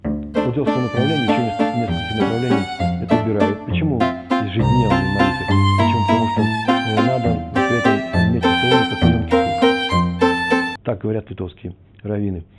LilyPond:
<<
  \new Staff \with { instrumentName = "Violin" } { \time 6/8 \key d \minor \tempo 4. = 67 r8 c''8 d''8 g''8 f''4 | g''8 fis''4 f''8 e''8 d''8 | r8 e''8 f''8 bes''8 a''4 | c'''8 bes''4 a''8 g''8 f''8 |
\key f \major r8 d''8 e''8 a''8 g''4 | r8 f''8 g''8 c'''8 a''4 | }
  \new Staff \with { instrumentName = "Violin" } { \time 6/8 \key d \minor r8 d'8 d'8 r8 d'8 d'8 | r8 cis'8 cis'8 r8 d'8 d'8 | r8 f'8 f'8 r8 f'8 f'8 | r8 e'8 e'8 r8 f'8 f'8 |
\key f \major r8 g'8 g'8 r8 a'8 a'8 | r8 bes'8 bes'8 r8 a'8 a'8 | }
  \new Staff \with { instrumentName = "Viola" } { \time 6/8 \key d \minor r8 a8 a8 r8 a8 a8 | r8 g8 g8 r8 a8 a8 | r8 c'8 c'8 r8 c'8 c'8 | r8 bes8 bes8 r8 c'8 c'8 |
\key f \major r8 c'8 c'8 r8 c'8 c'8 | r8 c'8 c'8 r8 c'8 c'8 | }
  \new Staff \with { instrumentName = "Cello" } { \clef bass \time 6/8 \key d \minor d,4. a,4. | e,4. f,4. | f,4. c,4. | g,4. a,4. |
\key f \major e,4. f,4. | e,4. f,4. | }
>>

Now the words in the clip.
Удельского направления, еще нескольких направлений это убирают. Почему? Ежедневные молитвы. Почему? Потому что э, надо при этом иметь состояние, как на Йом-Кипур. Так говорят литовские раввины.